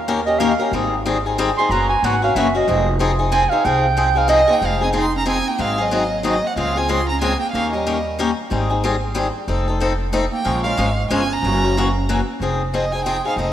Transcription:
Already playing: D#2
0.08 D#3 A#3 C#4 G4 A#4
0.26 C#4 G4 A#4 D#5
0.39 D#3 A#3 C#4 G4 A#4 F5
0.59 C#4 G4 A#4
0.72 G#1 D#3 G3 C4 D#4 G#4
1.06 D#3 G3 C4 D#4 G#4
1.26 C4 D#4 G#4
1.38 D#3 G3 C4 D#4 G#4
1.58 C4 D#4 G#4 C6
1.69 F#1 C#3 E3 A#3 C#4 F#4 A#5
1.89 G#5
2.02 G#1 C#3 E3 A#3 C#4 F#4 F#5
2.22 A#3 C#4 F#4 F5
2.35 F#1 C#3 E3 A#3 C#4 F#4 E5
2.55 A#3 C#4 F#4 D#5
2.67 F1 F3 C4 D#4 G#4
2.99 F3 C4 D#4 G#4
3.19 C4 D#4 G#4
3.32 F3 C4 D#4 G#4 G#5
3.49 C4 D#4 G#4 F5
3.65 C2 F3 C4 D#4 G#4 G5
3.97 F3 C4 D#4 G#4
4.15 C4 D#4 G#4 F5
4.28 F3 C4 D#4 G#4 D#5
4.34 D#5
4.47 A#3 C4 D#4 G#4
4.53 G5
4.61 F1 F3 G#3 C4 D#4 G#4
4.66 F5
4.81 C4 D#4 G#4 G#5
4.93 F3 C4 D#4 G#4
4.97 D#4 C6
5.15 C#4 A#5
5.26 F3 C4 D#4 G#4
5.30 G#5
5.48 A#3 G5
5.58 G#1 D#3 F#3 G#3 C4 D#4 G#4 F5
5.78 F#3 C4 D#4 G#4 D#5
5.91 D#3 F#3 C4 D#4 G#4
6.23 D#3 F#3 C4 D#4 G#4 D#5
6.43 A#3 F#5
6.55 C#2 C#3 G#3 C4 F4 G#4 F5
6.75 C4 F4 G#4 G#5
6.89 C#3 G#3 C4 F4 G#4 C6
7.09 C#4 A#5
7.21 C#3 G#3 C4 F4 G#4 G#5
7.39 A#3 G5
7.52 D#2 D#3 A#3 C#4 G4 A#4 F5
7.72 G3 C#4 G4 A#4 D#5
7.87 D#3 A#3 C#4 G4 A#4
8.19 D#3 A#3 C#4 G4 A#4
8.50 G#1 D#3 G3 C4 D#4 G#4
8.70 C4 D#4 G#4
8.84 D#3 G3 C4 D#4 G#4
9.14 D#3 G3 C4 D#4 G#4
9.48 F1 F3 C4 D#4 A4
9.68 C4 D#4 A4
9.80 F3 C4 D#4 A4
10.12 F3 A3 C4 D#4 A4 D#5
10.32 A#3 G5
10.45 A#1 F3 G#3 C#4 F4 A#4
10.63 G#3 C#4 F4 A#4 F5
10.77 G#1 F3 G#3 C#4 F4 A#4
11.10 G1 F3 G#3 C#4 F4 A#4 G#5
11.30 C#4 A#5
11.42 F#1 C#3 E3 A#3 C#4 F#4
11.64 A#3 C#4 F#4
11.77 C#3 E3 A#3 C#4 F#4
12.09 C#3 E3 A#3 C#4 F#4
12.40 F1 F3 C4 D#4 G#4
12.73 F3 C4 D#4 G#4 D#5
12.92 C4 D#4 G#4 G#5
13.05 F3 C4 D#4 G#4 G5
13.25 C4 D#4 G#4 F5
13.36 F1 F3 C4 D#4 A4 D#5

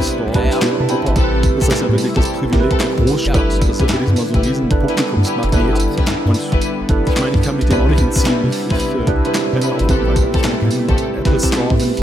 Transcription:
Already playing: C3 G3 B3 C4 D4 E4 G4 B4
0.07 closed hi-hat, tambourine
0.26 C2
0.34 C2 D4 E4 G4 B4, kick, closed hi-hat
0.51 C4 E4 B4, closed hi-hat
0.61 B4 E5, snare, clap, closed hi-hat, tambourine
0.80 C3 E5 A5
0.88 C4 E4 B4 D5 G5, closed hi-hat, tambourine
1.06 G#1 B4 E5, closed hi-hat
1.15 A1 G3 A3 C4 E4 G4 A4, kick, closed hi-hat, tambourine
1.24 B4
1.43 kick, closed hi-hat, tambourine
1.61 C4 G4 A4, kick, closed hi-hat
1.70 A2, snare, clap, closed hi-hat, tambourine
1.89 A2
1.98 open hi-hat, tambourine
2.15 A1 C4 G4 A4, kick, closed hi-hat
2.25 closed hi-hat, tambourine
2.43 A1
2.53 A1 C4 E4 G4 A#4, kick, snare, closed hi-hat
2.60 B4
2.70 C4 G4 A4, kick, closed hi-hat
2.79 snare, clap, closed hi-hat, tambourine
2.98 A2, kick
3.07 open hi-hat, tambourine
3.25 F#1, closed hi-hat
3.34 G1 D3 G3 B3 D4 E4 G4 A4 B4, kick, closed hi-hat, tambourine
3.62 kick, closed hi-hat, tambourine
3.79 E4 G4 B4, kick, closed hi-hat
3.88 G2, snare, clap, closed hi-hat, tambourine
4.07 G2
4.16 open hi-hat, tambourine
4.34 G1 E4 G4 B4, kick, closed hi-hat
4.43 closed hi-hat, tambourine
4.62 G1
4.70 G1 D4 E4 A4 B4, kick, closed hi-hat
4.88 E4 G4 B4, closed hi-hat
4.97 snare, clap, closed hi-hat, tambourine
5.16 G2
5.25 E4 G4 B4, closed hi-hat, tambourine
5.43 F#1, closed hi-hat
5.52 G1 D4 E4 G4 A4 B4, kick, closed hi-hat, tambourine
5.80 closed hi-hat, tambourine
5.97 E4 G4 B4, kick, closed hi-hat
6.06 G2, snare, clap, closed hi-hat, tambourine
6.25 G2
6.34 open hi-hat, tambourine
6.52 G1 E4 G4 B4, kick, closed hi-hat
6.61 closed hi-hat, tambourine
6.80 G1
6.89 G1 D4 E4 A4 B4, kick, closed hi-hat
7.06 E4 G4 B4, kick, closed hi-hat
7.16 snare, clap, closed hi-hat, tambourine
7.34 G2, kick
7.43 closed hi-hat, tambourine
7.61 B1, closed hi-hat
7.70 C2 C3 C4 D4 E4 G4 B4, kick, closed hi-hat, tambourine
7.98 kick, closed hi-hat, tambourine
8.16 C4 E4 B4, kick, closed hi-hat
8.25 C3, snare, clap, closed hi-hat, tambourine
8.43 C3
8.52 open hi-hat, tambourine
8.70 C2 C4 E4 B4, kick, closed hi-hat
8.79 closed hi-hat, tambourine
8.98 C2
9.07 C2 D4 E4 G4 B4, kick, closed hi-hat
9.25 C4 E4 B4, closed hi-hat
9.34 snare, clap, closed hi-hat, tambourine
9.53 C3
9.61 C4 E4 B4, closed hi-hat, tambourine
9.79 G#1, closed hi-hat
9.88 A1 A3 C4 E4 G4 A4 B4, kick, closed hi-hat, tambourine
10.16 kick, closed hi-hat, tambourine
10.34 C4 G4 A4, kick, closed hi-hat
10.43 A2, snare, clap, closed hi-hat, tambourine
10.62 A2
10.71 open hi-hat, tambourine
10.88 A1 C4 G4 A4, kick, closed hi-hat
10.98 closed hi-hat, tambourine
11.16 A1
11.25 A1 C4 E4 G4 B4, kick, snare, closed hi-hat
11.42 C4 G4 A4, kick, closed hi-hat
11.52 snare, clap, closed hi-hat, tambourine
11.70 A2, kick
11.80 open hi-hat, tambourine
11.97 F#1, closed hi-hat

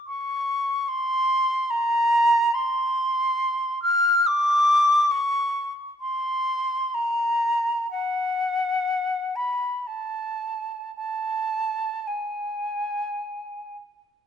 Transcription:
0.07 C#6
0.88 C6
1.70 A#5
2.54 C6
3.82 F6
4.26 D6
5.11 C#6
6.00 C6
6.94 A#5
7.91 F#5
9.35 B5
9.86 A5
10.96 A5
12.07 G#5

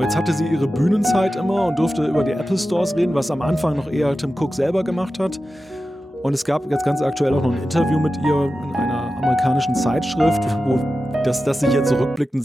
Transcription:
0.00 G#2 G#5
0.40 E3
0.73 B3 G#4
1.05 A#2 F#5
1.42 A#3
1.57 F5
1.79 A#3 D#4
2.14 A#2 D#5
2.58 G#3
2.76 D5
3.02 A#3 F4
3.40 D#2 D#5
3.91 A#2
4.37 F#3
4.82 A#3
5.27 D#4
5.69 F#4
6.13 A#4
6.56 F#4
6.73 F#5
6.95 D#4
7.30 F#2
7.76 F#3 A#3 C#4 G#5
8.24 A#5
8.75 F#3 A#3 C#4 G#5
9.23 F#5
9.75 F#3 A#3 C#4
10.20 G#2 F5
10.70 C#3 B3 C#4
11.14 D#5
11.63 C#3 B3 C#4 C#5
11.86 B4

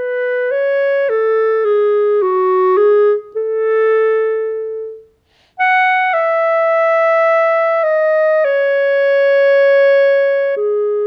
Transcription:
Already playing: B4
0.51 C#5
1.09 A4
1.65 G#4
2.22 F#4
2.77 G#4
3.36 A4
5.60 F#5
6.13 E5
7.84 D#5
8.45 C#5
10.57 G#4

